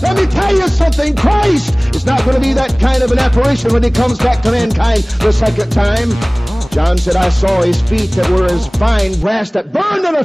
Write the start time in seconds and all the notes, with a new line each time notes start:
0.05 A#2, shaker
0.17 A#1 B2, kick, snare, clap, closed hi-hat, shaker
0.30 A#2, closed hi-hat, shaker
0.42 A#1 A#3, open hi-hat, shaker
0.56 A#2, shaker
0.67 A#1 A#2, kick, closed hi-hat, shaker
0.81 snare, closed hi-hat, shaker
0.92 open hi-hat, shaker
1.06 A#1, closed hi-hat, shaker
1.18 kick, snare, clap, closed hi-hat, shaker
1.31 A#2, closed hi-hat, shaker
1.43 A#2, snare, open hi-hat, shaker
1.56 closed hi-hat, shaker
1.68 A#2, kick, closed hi-hat, shaker
1.82 F2, closed hi-hat, shaker
1.93 C#3, open hi-hat, shaker
2.07 A#2, shaker
2.18 A#1 B2, kick, snare, clap, closed hi-hat, open hi-hat, shaker
2.32 A#2, snare, closed hi-hat, shaker
2.44 A#1 A#3, open hi-hat, shaker
2.57 A#2, shaker
2.69 A#1 A#2, kick, closed hi-hat, shaker
2.82 closed hi-hat, shaker
2.94 open hi-hat, shaker
3.08 A#1, kick, snare, closed hi-hat, shaker
3.19 kick, snare, clap, closed hi-hat, shaker
3.33 A#2, closed hi-hat, shaker
3.44 A#2, open hi-hat, shaker
3.58 snare, closed hi-hat, shaker
3.70 A#2, kick, closed hi-hat, shaker
3.83 F2, closed hi-hat, shaker
3.95 A#2, open hi-hat, shaker
4.08 A#2, closed hi-hat, shaker
4.20 A#1 A#2, kick, clap, closed hi-hat, shaker
4.34 G#2, closed hi-hat, shaker
4.45 F2 A#2, snare, open hi-hat
4.59 F3, snare, closed hi-hat, shaker
4.71 A#1 A#2, kick, closed hi-hat, shaker
4.84 snare, closed hi-hat, shaker
4.96 open hi-hat, ride, shaker
5.09 A#1, closed hi-hat, shaker
5.21 kick, snare, clap, closed hi-hat, shaker
5.35 A#2, closed hi-hat, shaker
5.46 A#2, snare, open hi-hat, ride, shaker
5.60 closed hi-hat, shaker
5.71 A#2, kick, closed hi-hat, shaker
5.85 F2, closed hi-hat, shaker
5.97 C#3, open hi-hat, ride, shaker
6.10 A#2, shaker
6.22 A#1 B2, kick, snare, clap, closed hi-hat, open hi-hat, shaker
6.35 A#2, snare, closed hi-hat, shaker
6.47 A#1 A#3, open hi-hat, ride, shaker
6.61 A#2, shaker
6.72 A#1 A#2, kick, closed hi-hat, shaker
6.86 closed hi-hat, shaker
6.97 open hi-hat, ride, shaker
7.11 A#1, snare, closed hi-hat, shaker
7.23 kick, snare, clap, closed hi-hat, shaker
7.36 A#2, closed hi-hat, shaker
7.48 A#2, open hi-hat, ride, shaker
7.61 snare, shaker
7.73 A#2, kick, closed hi-hat, shaker
7.87 F2, closed hi-hat, shaker
7.98 C#3, open hi-hat, ride, shaker
8.12 A#2, shaker
8.23 A#1 B2, kick, snare, clap, closed hi-hat, shaker
8.37 A#2, closed hi-hat, shaker
8.49 A#1 A#3, open hi-hat, ride, shaker
8.62 A#2, shaker
8.74 A#1 A#2, kick, closed hi-hat, shaker
8.87 snare, closed hi-hat, shaker
8.99 open hi-hat, ride, shaker
9.13 A#1, closed hi-hat, shaker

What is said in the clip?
Let me tell you something. Christ is not going to be that kind of an apparition when he comes back to mankind the second time. John said, I saw his feet that were as fine brass that burned in a